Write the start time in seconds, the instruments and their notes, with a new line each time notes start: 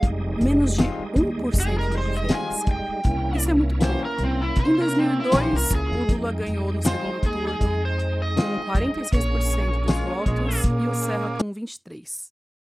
0.00 upright bass F1, tonewheel organ G3 G#3 D#4, kick, closed hi-hat
0.41 upright bass F1, closed hi-hat
0.78 clean electric guitar D#3 G#3 C4 F4, snare, closed hi-hat, tambourine
0.99 muted upright bass stroke
1.16 upright bass D#2, kick, closed hi-hat
1.53 upright bass F1, kick, closed hi-hat
1.60 electric slide guitar G#4
1.78 electric slide guitar A#4
1.92 closed hi-hat
1.97 electric slide guitar C5
2.17 electric slide guitar D#5
2.29 clean electric guitar D#3 G#3 C4 F4, snare, closed hi-hat, tambourine
2.35 electric slide guitar G#5
2.50 muted upright bass stroke
2.67 upright bass F1, kick, closed hi-hat
2.71 electric slide guitar G5
2.88 muted upright bass stroke
3.03 upright bass C2, tonewheel organ A#3 C#4 E4, kick, closed hi-hat
3.43 closed hi-hat
3.81 clean electric guitar E3 A#3 C#4 G4, electric slide guitar C5, snare, closed hi-hat, tambourine
4.05 electric slide guitar A#4
4.18 upright bass C2, closed hi-hat
4.24 electric slide guitar C4
4.42 electric slide guitar E4
4.56 upright bass C3, electric slide guitar C5, kick, closed hi-hat
4.82 electric slide guitar A#4
4.94 closed hi-hat
4.99 electric slide guitar C4
5.20 electric slide guitar E4
5.32 upright bass A#1, clean electric guitar E3 A#3 C#4 G4, snare, closed hi-hat, tambourine
5.36 electric slide guitar C5
5.53 upright bass C2, electric slide guitar A#4
5.71 upright bass C#2, kick, closed hi-hat
5.75 electric slide guitar G#4
5.91 upright bass E2, snare
6.07 upright bass F2, tonewheel organ G#3 D#4, kick, closed hi-hat
6.11 tonewheel organ G5
6.46 upright bass F2, closed hi-hat
6.85 clean electric guitar D#3 G#3 C4 F4, electric slide guitar C5, snare, closed hi-hat, tambourine
7.05 muted upright bass stroke
7.23 upright bass D#2, electric slide guitar G#4, kick, closed hi-hat
7.48 electric slide guitar G#4
7.61 upright bass F2, kick, closed hi-hat
7.85 electric slide guitar C5
7.99 closed hi-hat
8.22 electric slide guitar D#5
8.37 clean electric guitar D#3 G#3 C4 F4, snare, closed hi-hat, tambourine
8.56 muted upright bass stroke
8.75 upright bass F2, kick, closed hi-hat
8.95 muted upright bass stroke
9.11 upright bass A#1, tonewheel organ A#3 C#4 G#4, electric slide guitar C#5, kick, closed hi-hat
9.50 closed hi-hat
9.88 clean electric guitar G#3 C#4 F4, snare, closed hi-hat, tambourine
10.26 upright bass A#1, tenor saxophone G#3, kick, closed hi-hat
10.47 tenor saxophone A#3
10.64 upright bass A#2, kick, closed hi-hat
11.02 closed hi-hat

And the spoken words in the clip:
Menos de 1% de diferença. Isso é muito pouco. Em 2002, o Lula ganhou no segundo turno com 46% dos votos e o Serra com 23%.